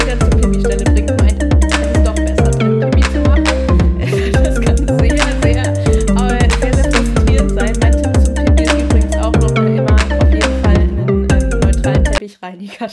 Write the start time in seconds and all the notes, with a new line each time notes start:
Already playing: G1
0.00 A#3 A#4, closed hi-hat
0.10 closed hi-hat
0.21 G1 A3 A4, kick, closed hi-hat
0.32 kick, closed hi-hat
0.43 G3 G4, closed hi-hat
0.54 closed hi-hat
0.64 A#3 A#4, closed hi-hat
0.72 closed hi-hat
0.79 closed hi-hat
0.86 C2 D4 D5, kick, closed hi-hat
0.97 closed hi-hat
1.08 G2 C4 C5, closed hi-hat
1.19 C2, kick, closed hi-hat
1.30 closed hi-hat
1.40 D4 D5, closed hi-hat
1.51 C2, kick
1.62 D#4 D#5, closed hi-hat
1.69 D5, clap, closed hi-hat
1.74 D4, closed hi-hat
1.84 closed hi-hat
1.95 C2 D#4 D#5, kick, closed hi-hat
2.06 closed hi-hat
2.16 D#4 D#5, closed hi-hat
2.27 closed hi-hat
2.38 C3 A#3 A#4, kick, closed hi-hat
2.45 closed hi-hat
2.53 closed hi-hat
2.60 A3 A4
2.82 C4 C5
2.92 C2, kick
3.03 clap
3.14 D4 D5
3.25 C2, kick
3.36 D#4 D#5
3.47 C4 C5, clap
3.69 C2 F3 F4, kick
3.80 kick
4.01 C3
4.12 G3 G4
4.18 C2
4.34 G1 C4 C5, kick, closed hi-hat
4.45 closed hi-hat
4.56 A#3 A#4, closed hi-hat
4.66 G1, kick, closed hi-hat
4.77 closed hi-hat
4.88 D3 C4 C5, closed hi-hat
4.99 G1, kick
5.09 D4 D5, closed hi-hat
5.17 C5, clap, closed hi-hat
5.21 C4, closed hi-hat
5.32 A1, closed hi-hat
5.42 G2 D4 D5, kick, closed hi-hat
5.54 closed hi-hat
5.64 D4 D5, closed hi-hat
5.75 closed hi-hat
5.86 G1 A3 A4, kick, closed hi-hat
5.93 closed hi-hat
6.01 closed hi-hat
6.07 G3 G4, closed hi-hat
6.19 closed hi-hat
6.29 A#3 A#4, closed hi-hat
6.40 G1, kick, closed hi-hat
6.51 clap, closed hi-hat
6.62 C4 C5, closed hi-hat
6.73 G1, kick, open hi-hat
6.84 D4 D5, closed hi-hat
6.91 A#3 A#4, clap, closed hi-hat
6.98 closed hi-hat
7.06 closed hi-hat
7.16 G1 A3 A4, kick, closed hi-hat
7.27 kick, closed hi-hat
7.38 G3 G4, closed hi-hat
7.49 closed hi-hat
7.60 A#3 A#4, closed hi-hat
7.67 closed hi-hat
7.75 closed hi-hat
7.82 C2 D4 D5, kick, closed hi-hat
7.93 closed hi-hat
8.03 G2 C4 C5, closed hi-hat
8.14 C2, kick, closed hi-hat
8.25 closed hi-hat
8.36 D4 D5, closed hi-hat
8.47 C2, kick
8.57 D#4 D#5, closed hi-hat
8.65 D5, clap, closed hi-hat
8.70 D4, closed hi-hat
8.80 closed hi-hat
8.90 C2 D#4 D#5, kick, closed hi-hat
9.01 closed hi-hat
9.12 D#4 D#5, closed hi-hat
9.23 closed hi-hat
9.34 C3 A#3 A#4, kick, closed hi-hat
9.41 closed hi-hat
9.48 closed hi-hat
9.56 A3 A4
9.78 C4 C5
9.88 C2, kick
9.99 clap
10.10 D4 D5
10.21 C2, kick
10.32 D#4 D#5
10.42 C4 C5, clap
10.64 C2 F3 F4, kick
10.75 kick
10.97 C3
11.08 G3 G4
11.13 C2
11.30 G1 C4 C5, kick, closed hi-hat
11.40 closed hi-hat
11.51 A#3 A#4, closed hi-hat
11.62 G1, kick, closed hi-hat
11.73 closed hi-hat
11.84 D3 C4 C5, closed hi-hat
11.95 G1, kick
12.05 D4 D5, closed hi-hat
12.13 closed hi-hat